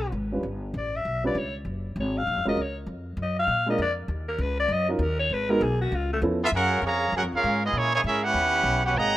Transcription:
Already playing: upright bass B1, alto saxophone B4
0.12 upright bass G#1
0.32 upright piano G3 C#4 D4 F4 B4
0.43 upright bass G1
0.74 upright bass A1
0.78 alto saxophone D5
0.96 alto saxophone E5
1.05 upright bass B1
1.24 upright piano G3 C#4 D4 F4 B4, alto saxophone D5
1.35 upright bass C#2, alto saxophone C#5
1.65 upright bass F#1
1.96 upright bass G#1
2.00 alto saxophone C#5
2.18 alto saxophone F5
2.27 upright bass A#1
2.37 upright bass F#1
2.45 upright bass F1, upright piano G#3 C#4 F4 F#4 A#4, alto saxophone D#5
2.57 upright bass C#2
2.62 alto saxophone C#5
2.86 upright bass F2
3.17 upright bass F#2
3.23 alto saxophone D#5
3.39 alto saxophone F5
3.47 upright bass A#2
3.66 upright piano G#3 A#3 D4 F4 A#4, alto saxophone D#5
3.78 upright bass F2
3.82 alto saxophone D5
4.08 upright bass D#2
4.29 alto saxophone A#4
4.38 upright bass C#2, alto saxophone B4
4.60 alto saxophone D5
4.68 upright bass F#2
4.73 alto saxophone D#5
4.88 upright piano F#3 C#4 D#4 F4 A#4, alto saxophone F#4
4.99 upright bass D#2, alto saxophone A#4
5.20 alto saxophone C#5
5.30 upright bass G#1, alto saxophone B4
5.49 upright piano G#3 B3 D#4 F#4 A#4, alto saxophone A#4
5.61 upright bass B1, alto saxophone G#4
5.81 alto saxophone F#4
5.92 upright bass C#2, alto saxophone F4
6.13 alto saxophone A3
6.22 upright bass E2, upright piano F3 B3 C#4 E4 A4
6.43 trombone section A3 B3 E4, trumpet section B3 F4 A4 E5
6.52 upright bass F#2, trombone section A#3 C#4 F#4, trumpet section C#4 G#4 A#4 F#5
6.82 upright bass F2, trombone section C#3 F3 A#3, trumpet section G#4 C#5
6.86 trumpet section F5 A#5
7.12 upright bass F#2, trombone section A#3 C#4 F#4, trumpet section C#4 G#4 F#5
7.16 trumpet section A#4
7.22 upright bass F2
7.33 upright bass C#2, trombone section A#3 C#4 F4, trumpet section C#4 G#4 A#4 F5
7.44 upright bass G#2
7.65 trumpet section B3 F4 G#4 D#5, trombone section D#4
7.73 upright bass A#2, trombone section E3 G#3 C#4
7.77 trumpet section A#3 E4 G#4 C#5
7.94 trombone section E3 G#3 C#4, trumpet section A#3 E4 G#4 C#5
8.04 upright bass G#2, trombone section G#3 C#4 E4, trumpet section C#4 G#4 A#4 E5
8.23 trombone section B3 C#4 E4, trumpet section C#4 G4 B4 F#5
8.34 upright bass D#2
8.63 upright bass B1
8.83 trombone section B3 C#4 F#4, trumpet section C#4 G4 B4 F#5
8.95 upright bass G#1, trombone section D#3 F#3 A#3, trumpet section G#4 D#5 F#5 A#5

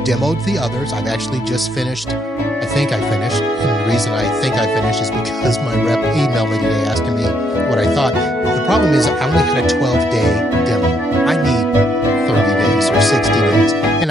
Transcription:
Already playing: double bass section A1, cello section A2, viola section A3 C4, violin section E4 A4 B4
0.15 viola section A3, violin section E4 A4
0.48 viola section B3
0.80 viola section C4
1.12 viola section D4
1.44 viola section E4
1.76 viola section E4
2.06 double bass section A1, french horn section C#4 E4, bassoon C#4, cello section C#4, viola section C#4 E4, violin section A4 C#5 E5, clarinet C#5, flute C#5, oboe E5
2.37 double bass section A1, viola section C#4 E4, cello section D4, violin section A4 D5 E5, flute D5
2.67 double bass section A1, french horn section C#4 E4, viola section C#4 E4, cello section E4, violin section A4 E5, flute E5
2.98 double bass section A1, viola section C#4 E4, cello section F#4, violin section A4 E5 F#5, flute F#5
3.29 double bass section G#1, bassoon B3, viola section B3 E4, french horn section D4 E4, cello section G#4, clarinet D5, violin section D5 E5 G#5, flute G#5
3.60 double bass section G#1, viola section B3 E4, cello section G#4, violin section D5 E5 G#5, flute G#5
3.89 double bass section G#1, viola section B3 E4, french horn section D4 E4, cello section E4, violin section D5 E5, flute E5
4.21 double bass section G#1, viola section B3 E4, cello section G#4, violin section D5 E5 G#5, flute G#5
4.50 double bass section A1, bassoon A3, viola section A3 E4, french horn section C#4 E4, cello section A4, clarinet C#5, violin section C#5 E5 A5, flute A5
4.81 double bass section A1, viola section A3 E4, cello section F#4, violin section C#5 E5 F#5, flute F#5
5.11 double bass section A1, viola section A3 E4, cello section G#4, violin section C#5 E5 G#5, flute G#5
5.41 double bass section A1, viola section A3 E4, cello section F#4, violin section C#5 E5 F#5, flute F#5
5.72 double bass section A1, viola section A3 E4, french horn section C#4 E4, cello section E4, violin section C#5 E5, flute E5
6.02 double bass section A1, viola section A3 E4, cello section G#4, violin section C#5 E5 G#5, flute G#5
6.18 cello section F#4, violin section F#5, flute F#5
6.32 double bass section A1, viola section A3 E4, french horn section C#4 E4, cello section E4, violin section C#5 E5, flute E5
6.62 double bass section A1, viola section A3 E4, cello section C#4, violin section C#5 E5, flute C#5
6.92 double bass section E2, bassoon G#3, viola section G#3 E4, french horn section B3 G#4, cello section B3, violin section B4 E5, flute B4, clarinet B4, oboe E5
7.23 double bass section E2, viola section G#3 E4, cello section C#4, violin section B4 C#5 E5, flute C#5
7.53 double bass section E2, viola section G#3 E4, cello section D4, violin section B4 D5 E5, flute D5
7.83 double bass section E2, viola section G#3 E4, cello section E4, violin section B4 E5, flute E5
8.13 double bass section D#2, bassoon A3, french horn section B3 A4, viola section B3 F#4, cello section F#4, violin section B4 F#5 A5, oboe F#5, flute F#5
8.44 double bass section D#2, viola section B3 F#4, cello section F#4, violin section B4 F#5 A5, flute F#5
8.73 double bass section D#2, french horn section B3 A4, viola section B3 F#4, cello section D#4, violin section B4 D#5 A5, flute D#5
9.03 double bass section D#2, viola section B3 F#4, cello section F#4, violin section B4 F#5 A5, flute F#5
9.31 double bass section E2, french horn section B3 E4, bassoon B3, viola section B3 E4, cello section G#4, violin section B4 E5 G#5, flute G#5
9.62 double bass section E2, viola section B3 E4, cello section D4, violin section B4 D5 E5, flute D5
9.91 double bass section E2, french horn section B3 E4, viola section B3 E4, cello section E4, violin section B4 E5, flute E5, oboe E5
10.22 double bass section E2, viola section B3 E4, cello section D4, violin section B4 D5 E5, flute D5
10.52 double bass section E2, viola section B3 E4, cello section C#4, violin section B4 C#5 E5, flute C#5
10.82 double bass section E2, viola section B3 E4, cello section E4, violin section B4 E5, flute E5
10.98 cello section D4, flute D5, violin section D5
11.12 double bass section E2, viola section B3 E4, cello section C#4, violin section B4 C#5 E5, flute C#5
11.43 double bass section E2, cello section B3, viola section B3 E4, violin section B4 E5, flute B4
11.73 double bass section G#1, cello section B3, viola section B3 E4, french horn section D4 E4, violin section B4 D5 E5, flute B4, clarinet D5
12.03 double bass section G#1, viola section B3 E4, cello section C4, flute C5, violin section C5 D5 E5
12.33 double bass section G#1, viola section B3 E4, cello section D4, french horn section D4 E4, flute D5, violin section D5 E5
12.63 double bass section G#1, viola section B3 E4, cello section E4, violin section D5 E5, flute E5
12.93 double bass section G#1, viola section B3 E4, french horn section D4 E4, cello section G#4, violin section D5 E5 G#5, flute G#5
13.23 double bass section G#1, viola section B3 E4, cello section G#4, violin section D5 E5 G#5, flute G#5
13.52 double bass section G#1, viola section B3 E4, french horn section D4 E4, cello section E4, violin section D5 E5, flute E5
13.83 double bass section G#1, viola section B3 E4, cello section G#4, violin section D5 E5 G#5, flute G#5

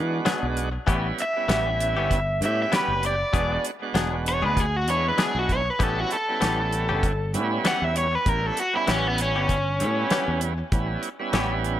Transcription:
Already playing: fingered electric bass E3, tonewheel organ G#3 B3 D4 F#4
0.25 clean electric guitar F#3 B3 D4 G#4, snare, closed hi-hat
0.43 fingered electric bass B1
0.57 closed hi-hat
0.87 fingered electric bass A1, clean electric guitar E3 B3 C#4 G4, tonewheel organ G3 B3 C#4 E4, kick, closed hi-hat
1.18 overdriven electric guitar E5, closed hi-hat
1.36 tonewheel organ G3 B3 C#4 E4
1.48 fingered electric bass A1, clean electric guitar E3 B3 C#4 G4, snare, closed hi-hat
1.80 closed hi-hat
1.97 fingered electric bass G1, clean electric guitar B3 C#4 G4
2.11 kick, closed hi-hat
2.41 fingered electric bass A2, tonewheel organ G3 B3 C#4 G4, closed hi-hat
2.45 overdriven electric guitar E5
2.62 overdriven electric guitar E5
2.72 clean electric guitar E3 B3 C#4 G4, overdriven electric guitar B4, snare, closed hi-hat
2.88 fingered electric bass F#1
3.03 overdriven electric guitar D5, closed hi-hat
3.33 fingered electric bass E1, clean electric guitar F#3 B3 D4 G#4, tonewheel organ G#3 B3 D4 F#4, kick, closed hi-hat
3.64 closed hi-hat
3.82 tonewheel organ G#3 B3 D4 F#4
3.94 fingered electric bass E1, clean electric guitar F#3 B3 D4 G#4, snare, closed hi-hat
4.26 overdriven electric guitar C#5, closed hi-hat
4.42 fingered electric bass D2, clean electric guitar B3 D4 G#4, overdriven electric guitar B4
4.57 overdriven electric guitar G#4, kick, closed hi-hat
4.76 overdriven electric guitar F#4
4.87 fingered electric bass E2, tonewheel organ G#3 B3 D4 E4, overdriven electric guitar C#5, closed hi-hat
5.08 overdriven electric guitar B4
5.18 clean electric guitar F#3 B3 D4 G#4, snare, closed hi-hat
5.23 overdriven electric guitar G#4
5.35 fingered electric bass B1
5.39 overdriven electric guitar F#4
5.49 overdriven electric guitar C#5, kick, closed hi-hat
5.70 overdriven electric guitar B4
5.79 fingered electric bass A1, clean electric guitar E3 B3 C#4 G4, tonewheel organ G3 B3 C#4 E4, overdriven electric guitar A4, kick, closed hi-hat
6.00 overdriven electric guitar F#4
6.11 overdriven electric guitar A4, closed hi-hat
6.28 tonewheel organ G3 B3 C#4 E4
6.40 fingered electric bass A1, clean electric guitar E3 B3 C#4 G4, snare, closed hi-hat
6.72 closed hi-hat
6.89 fingered electric bass G1, clean electric guitar B3 C#4 G4
7.03 kick, closed hi-hat
7.34 fingered electric bass A2, tonewheel organ G3 B3 C#4 E4, closed hi-hat
7.65 clean electric guitar E3 B3 C#4 G4, overdriven electric guitar F#5, snare, closed hi-hat
7.82 fingered electric bass E2, overdriven electric guitar E5
7.96 overdriven electric guitar C#5, closed hi-hat
8.15 overdriven electric guitar B4
8.25 fingered electric bass A1, tonewheel organ G3 B3 C#4 E4, overdriven electric guitar A#4, kick, closed hi-hat
8.46 overdriven electric guitar A4
8.57 overdriven electric guitar F#4, closed hi-hat
8.73 tonewheel organ G3 B3 C#4 E4, overdriven electric guitar E4
8.87 fingered electric bass A1, clean electric guitar E3 B3 C#4 G4, overdriven electric guitar C#4, snare, closed hi-hat
9.08 overdriven electric guitar B3
9.18 overdriven electric guitar C#4, closed hi-hat
9.35 fingered electric bass G1, clean electric guitar B3 C#4 G4
9.49 kick, closed hi-hat
9.79 fingered electric bass A2, tonewheel organ G3 B3 C#4 E4, closed hi-hat
10.10 clean electric guitar E3 B3 C#4 G4, snare, closed hi-hat
10.28 fingered electric bass E2
10.41 closed hi-hat
10.72 fingered electric bass A1, tonewheel organ G3 B3 C#4 E4, kick, closed hi-hat
11.03 closed hi-hat
11.19 tonewheel organ G3 B3 C#4 E4
11.33 fingered electric bass A1, clean electric guitar E3 B3 C#4 G4, snare, closed hi-hat
11.64 closed hi-hat

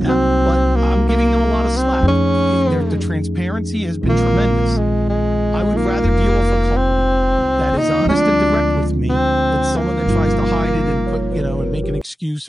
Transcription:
Already playing: tine electric piano F#3
0.00 upright bass C2, tine electric piano A#3 C4
0.05 tenor saxophone C4, tine electric piano D#4 F#4
0.76 tenor saxophone A#3
1.09 tenor saxophone A#3
1.77 tenor saxophone C4
2.01 upright bass F2, tine electric piano F3 A3 C#4 D#4
2.05 tenor saxophone C#4, tine electric piano G#4
4.02 upright bass A#1, tine electric piano D#3 G#3 C4
4.06 tenor saxophone A#3, tine electric piano F4
4.77 tenor saxophone G#3
5.09 tenor saxophone G#3
5.72 tine electric piano A#3 D#4 F4
5.76 tenor saxophone A#3
6.04 upright bass F1
6.77 tenor saxophone C4
7.38 upright bass C2
7.72 upright bass D#2
7.78 tenor saxophone D#4
8.00 tine electric piano F3 G#3
8.05 upright bass D2, tine electric piano C4 D4, tenor saxophone D4
8.11 tine electric piano F4
9.09 tenor saxophone C4
9.77 tenor saxophone A#3
10.05 upright bass G1, tine electric piano B2 F3 G3 D#4
10.09 tine electric piano F4
11.07 tine electric piano C#5
11.32 tine electric piano B4
11.60 tine electric piano A#4
11.84 tine electric piano G4

